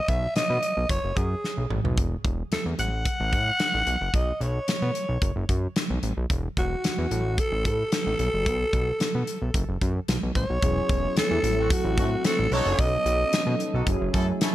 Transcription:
Already playing: alto saxophone D#5
0.08 analog synth bass B1, alto saxophone E5, kick, closed hi-hat
0.36 analog synth bass B2, alto saxophone D#5, snare, closed hi-hat
0.50 analog synth bass B2
0.63 closed hi-hat
0.77 analog synth bass B1
0.89 analog synth bass F#1, alto saxophone C#5, kick, closed hi-hat
1.04 analog synth bass F#1
1.17 analog synth bass F#2, alto saxophone G#4, kick, closed hi-hat
1.44 snare
1.57 analog synth bass B1
1.70 analog synth bass A1, mid tom
1.84 analog synth bass B1, floor tom
1.98 analog synth bass E1, kick, closed hi-hat
2.25 analog synth bass E1, kick, closed hi-hat
2.51 analog synth bass E2, alto saxophone A4, snare, closed hi-hat
2.66 analog synth bass E2
2.79 analog synth bass A1, alto saxophone F#5, closed hi-hat
3.05 kick, closed hi-hat
3.20 analog synth bass A1
3.33 analog synth bass A2, kick, closed hi-hat
3.60 snare, closed hi-hat
3.74 analog synth bass A1
3.87 analog synth bass B1, closed hi-hat
4.01 analog synth bass F#1
4.14 analog synth bass B1, alto saxophone D#5, kick, closed hi-hat
4.41 analog synth bass B1, alto saxophone C#5, closed hi-hat
4.68 analog synth bass B2, snare, closed hi-hat
4.82 analog synth bass B2
4.95 closed hi-hat
5.09 analog synth bass B1
5.22 analog synth bass F#1, kick, closed hi-hat
5.36 analog synth bass F#1
5.49 analog synth bass F#2, kick, closed hi-hat
5.76 snare, closed hi-hat
5.90 analog synth bass B1
6.03 analog synth bass A1, closed hi-hat
6.17 analog synth bass B1
6.30 analog synth bass E1, kick, closed hi-hat
6.57 analog synth bass E1, alto saxophone F#4, kick, closed hi-hat
6.84 analog synth bass E2, snare, closed hi-hat
6.98 analog synth bass E2
7.11 analog synth bass A1, closed hi-hat
7.38 alto saxophone A4, kick, closed hi-hat
7.52 analog synth bass A1
7.65 analog synth bass A2, alto saxophone A4, kick, closed hi-hat
7.92 snare, closed hi-hat
8.06 analog synth bass A1
8.19 analog synth bass B1, closed hi-hat
8.34 analog synth bass F#1
8.46 analog synth bass B1, kick, closed hi-hat
8.73 analog synth bass B1, kick, closed hi-hat
9.00 analog synth bass B2, snare, closed hi-hat
9.15 analog synth bass B2
9.27 closed hi-hat
9.42 analog synth bass B1
9.54 analog synth bass F#1, kick, closed hi-hat
9.69 analog synth bass F#1
9.81 analog synth bass F#2, kick, closed hi-hat
10.08 analog synth bass B1, snare, closed hi-hat
10.23 analog synth bass B1
10.35 analog synth bass A1, alto saxophone C#5, kick, closed hi-hat
10.50 analog synth bass B1
10.62 analog synth bass E1, analog polysynth F#3 B3 C#4 E4 G#4, kick, closed hi-hat
10.89 analog synth bass E1, kick, closed hi-hat
11.16 analog synth bass E2, alto saxophone A4, snare, closed hi-hat
11.31 analog synth bass E2
11.43 analog synth bass A1, analog polysynth F#3 A3 C4 E4 A4, closed hi-hat
11.58 horn section A3 C4 F#4
11.70 alto saxophone F#4, kick, closed hi-hat
11.84 analog synth bass A1
11.98 analog synth bass A2, horn section A3 C4 F#4, kick, closed hi-hat
12.24 horn section A3 C4 F#4, alto saxophone A4, snare, closed hi-hat
12.39 analog synth bass A1
12.51 analog synth bass B1, analog polysynth F#3 B3 C#4 D#4 A4, horn section D#4 F#4 A4, alto saxophone C#5, open hi-hat
12.66 analog synth bass F#1
12.79 analog synth bass B1, alto saxophone D#5, kick, closed hi-hat
13.05 analog synth bass B1, closed hi-hat
13.33 analog synth bass B2, snare, closed hi-hat
13.47 analog synth bass B2
13.60 closed hi-hat
13.74 analog synth bass B1, horn section D#4 F#4 A4
13.86 analog synth bass F#1, analog polysynth F#3 A3 C#4 E4 G#4, kick, closed hi-hat
14.01 analog synth bass F#1
14.14 analog synth bass F#2, horn section C#4 E4 A4, kick, closed hi-hat
14.41 horn section C#4 E4 A4, snare, closed hi-hat

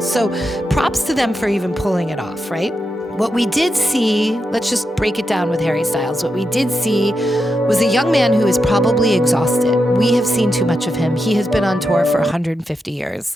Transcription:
Already playing: analog synth pad G3 D4 A4 D5, soft synth lead B4
0.59 analog synth pad F#5
1.43 soft synth lead A4
2.11 analog synth pad B4
2.43 soft synth lead G4
5.40 analog synth pad B2, soft synth lead B4
5.70 analog synth pad B3
6.90 soft synth lead A4
7.40 soft synth lead C#5
8.40 soft synth lead B4
9.44 soft synth lead B4
11.51 analog synth pad D3, soft synth lead D5
11.72 analog synth pad A3
12.03 analog synth pad F#4

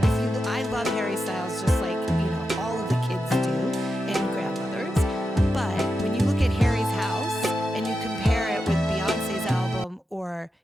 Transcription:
Already playing: string section E5 A5 E6
0.02 clean electric guitar A2 E3 A3 C4 E4, cello A2, grand piano A2 A3 C4 E4 A4 C5, string section A4, kick, ride
0.44 clean electric guitar A3 C4 E4, ride
0.64 ride
0.84 clean electric guitar A2 E3 A3 C4 E4, grand piano A3 C4 E4 A4 B4, snare, ride
1.26 ride
1.67 clean electric guitar E3 A3 C4 E4, grand piano A3 C4 E4 A4 C5, kick, ride
2.08 cello E2, clean electric guitar A3 C4 E4, ride
2.49 clean electric guitar A2 E3 A3 C4 E4, snare, ride
2.71 grand piano F#5 B5
2.90 cello B2, clean electric guitar A3 E4, grand piano E5 A5, ride
3.12 grand piano B4 E5
3.31 clean electric guitar C3 E3 G3 C4 E4, cello C3, grand piano C3 G3 C4 E4 G4 C5, string section G4 E5, ride
3.73 clean electric guitar G3 C4 E4, ride
4.14 clean electric guitar C3 E3 G3 C4 E4, grand piano G3 C4 E4 G4 A4, snare, ride
4.21 grand piano B4
4.56 ride
4.96 clean electric guitar E3 G3 C4 E4, grand piano G3 C4 E4 G4 A4, kick, ride
5.36 cello G2, grand piano G3 C4 E4 G4 C5, clean electric guitar G3 C4 E4, kick, ride
5.77 clean electric guitar C3 E3 G3 C4 E4, grand piano G3 C4 E4 G4 A4, snare, ride
5.99 high tom, ride
6.19 cello G2, clean electric guitar G3 C4 E4, mid tom, ride
6.40 floor tom
6.59 grand piano A2 A3 C4 E4 A4 C5, clean electric guitar A2 E3 A3 C4 E4, cello A2, string section A4, violin section A5, kick, crash
7.01 clean electric guitar A3 C4 E4, ride
7.23 ride
7.42 clean electric guitar A2 E3 A3 C4 E4, grand piano A3 C4 E4 A4 C5, snare, ride
7.85 violin section G5, ride
8.25 clean electric guitar E3 A3 C4 E4, grand piano A3 C4 E4 A4 C5, violin section F#5, kick, ride
8.66 cello E2, grand piano A3 C4 E4 A4 D5, clean electric guitar A3 C4 E4, violin section E5, ride
9.07 clean electric guitar A2 E3 A3 C4 E4, grand piano A3 E4 A4 C5, snare, ride
9.48 cello B2, clean electric guitar A3 E4, violin section G5, ride

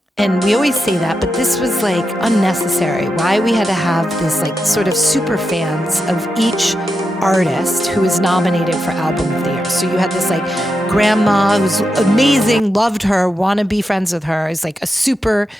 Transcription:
0.18 analog synth pad F3 C4 G#4, supersaw synth G#3 C4 F4 C5 F5
0.41 supersaw synth G#3 C4 F4 C5 F5, open hi-hat
0.76 kalimba C5
0.88 kalimba C5, open hi-hat
0.99 supersaw synth G#3 C4 F4 C5 G5
1.22 kalimba A#4
1.34 supersaw synth G#3 C4 F4 C5 F5, kalimba F4, open hi-hat
1.45 supersaw synth G#3 C4 F4 C5 G#5, kalimba F4
1.68 supersaw synth G#3 C4 F4 C5 F5
1.80 open hi-hat
1.92 supersaw synth G#3 C4 F4 C5 F5
2.03 supersaw synth G3 C4 F4 C5 F5, analog synth pad G4
2.26 supersaw synth G3 C4 F4 C5 F5, open hi-hat
2.61 kalimba F4
2.72 kalimba F4, open hi-hat
2.84 supersaw synth G3 C4 F4 C5 G5
3.18 supersaw synth G3 C4 F4 C5 F5, open hi-hat
3.30 supersaw synth G3 C4 F4 C5 A#5
3.53 supersaw synth G3 C4 F4 C5 F5
3.65 open hi-hat
3.76 supersaw synth G3 C4 F4 C5 F5
3.88 analog synth pad D#3 G#4, supersaw synth G#3 C4 D#4 C5 D#5
4.11 supersaw synth G#3 C4 D#4 C5 D#5, open hi-hat
4.45 kalimba C5
4.57 kalimba C5, open hi-hat
4.68 supersaw synth G#3 C4 D#4 C5 F5
4.92 kalimba A#4
5.03 supersaw synth G#3 C4 D#4 C5 D#5, open hi-hat
5.15 supersaw synth G#3 C4 D#4 C5 G#5
5.38 supersaw synth G#3 C4 D#4 C5 D#5
5.49 kalimba G#4, open hi-hat
5.61 supersaw synth G#3 C4 D#4 C5 D#5
5.72 analog synth pad F3 D#4 G4, supersaw synth G3 D#4 F4 A#4 F5
5.95 supersaw synth G3 D#4 F4 A#4 F5, open hi-hat
6.42 open hi-hat
6.53 supersaw synth G3 D#4 F4 A#4 G5, kalimba G4
6.65 kalimba G4
6.88 supersaw synth G3 D#4 F4 A#4 F5, kalimba G4, open hi-hat
6.99 supersaw synth G3 D#4 F4 A#4 A#5, kalimba G4
7.22 supersaw synth G3 D#4 F4 A#4 F5
7.34 kalimba G4, open hi-hat
7.45 supersaw synth G3 D#4 F4 A#4 F5
7.56 grand piano F3 G#3 C4 F4, supersaw synth G#3 C4 F4 C5 F5, analog synth pad C4 G#4
7.80 supersaw synth G#3 C4 F4 C5 F5, open hi-hat
8.26 open hi-hat
8.38 supersaw synth G#3 C4 F4 C5 G5
8.72 grand piano F3 G#3 C4 G#4, supersaw synth G#3 C4 F4 C5 F5, open hi-hat
8.84 supersaw synth G#3 C4 F4 C5 G#5
9.07 supersaw synth G#3 C4 F4 C5 F5
9.18 grand piano C3 F3 G#3 C4 F4, open hi-hat
9.30 supersaw synth G#3 C4 F4 C5 F5
9.40 grand piano C3 F3 G3 C4 F4, supersaw synth G3 C4 F4 C5 F5, analog synth pad G4
9.65 supersaw synth G3 C4 F4 C5 F5, open hi-hat
10.11 open hi-hat
10.22 supersaw synth G3 C4 F4 C5 G5
10.56 grand piano C3 F3 G3 C4 F4, supersaw synth G3 C4 F4 C5 F5, open hi-hat
10.68 supersaw synth G3 C4 F4 C5 A#5
10.92 supersaw synth G3 C4 F4 C5 F5
11.03 open hi-hat
11.15 supersaw synth G3 C4 F4 C5 F5
11.25 grand piano G#2 D#3 G#3 C4 D#4, analog synth pad D#3 C4 G#4, supersaw synth G#3 C4 D#4 C5 D#5, riser
11.49 supersaw synth G#3 C4 D#4 C5 D#5, open hi-hat
11.95 open hi-hat
12.07 supersaw synth G#3 C4 D#4 C5 F5
12.41 grand piano G#2 D#3 G#3 C4 G#4, supersaw synth G#3 C4 D#4 C5 D#5, open hi-hat
12.53 supersaw synth G#3 C4 D#4 C5 G#5

